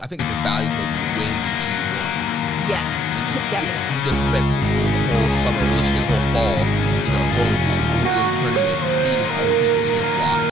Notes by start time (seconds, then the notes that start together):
0.20 D#2
0.71 D#3
0.94 F#3
1.17 D#4
1.42 A#3
1.67 F#3
1.92 A#3
2.16 D#2
2.65 D#3
2.89 F#3
3.14 D#4
3.39 A#3
3.65 F#3
3.89 C#3
4.12 C#2 C#3
4.61 G#1 G#3
4.86 C#4
5.11 C#2 G#4
5.35 F4
5.60 C#2 C#4
5.83 F4
6.07 C#2 C#3
6.57 G#1 G#3
6.82 C#4
7.05 C#2 G#4
7.30 G#1 F4
7.53 F1 C#4
7.79 D#1 F4
8.03 D#2 A#2 D#3 F#3 A#3 D#4 F#4
8.52 D#3 F#3 A#3 D#4 C#5
8.82 C5
9.02 D#3 F#3 A#3 D#4
9.25 D#3 F#3 A#3 D#4
9.30 A#4
9.49 D#2 A#2 D#3 F#3 A#3 D#4
9.75 D#3 F#3 A#3 D#4
10.00 D#2 A#2 D#3 F#3 A#3 D#4 A#4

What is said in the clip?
I think it devalues maybe winning the G1. Yes, Like, you- definitely. You, you just spent the, you know the whole summer, well this year, the whole fall, you know, going through this grueling tournament, defeating all the people in your block,